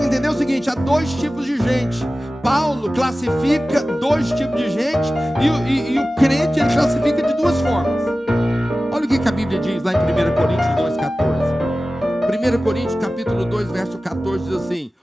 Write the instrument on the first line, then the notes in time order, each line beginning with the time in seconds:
grand piano
Already playing: A#1 A#2 D5
0.34 F3 A#3 F4
0.76 F1 F2
1.18 F3 A#3 F4
1.59 A#1 A#2
2.01 C2 C3
2.44 D2 D3
2.86 F2 F3
3.27 D#2 D#3 A#4
3.49 D5
3.69 G3 A#3 D#4 C5
3.89 A#4
4.10 A#1 A#2
4.31 D#5
4.53 G3 A#3 D#4 D5
4.93 D#2 D#3 D#5
5.15 F5
5.35 A#1 A#2 G5
5.77 G3 A#3 D#4
5.96 F5
6.17 D#2 D#3
6.39 D#5
6.60 A#1 A#2 F5
6.83 D#5
7.02 G#3 A#3 D4 D5
7.24 D#5
7.43 F1 F2 D5
7.65 F5
7.85 G#3 A#3 D4 D5
8.07 A#4
8.28 A#1 A#2 A#4
8.70 G#3 A#3 D4
9.10 F1 F2
9.52 G#3 A#3 D4
9.94 D#1 D#2 D#5
10.16 D5
10.36 A#0 A#1 D#5
10.58 F5
10.77 G3 A#3 D#4 D#5
10.99 G5
11.19 D#1 D#2 D#5
11.40 D5
11.60 F1 F2 C5
12.01 F3 A#3 D5
12.22 D#5
12.43 F1 F2
12.65 C5
12.85 F3 A3 C4 A4
13.06 C5
13.26 A#1 A#2 A#4
13.69 F3 A#3 D4
14.11 F1 F2
14.53 F3 A#3 D4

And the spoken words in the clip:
que entender o seguinte: há dois tipos de gente. Paulo classifica dois tipos de gente e, e, e o crente ele classifica de duas formas. Olha o que, que a Bíblia diz lá em 1 Coríntios 2,14. 1 Coríntios capítulo 2, verso 14 diz assim: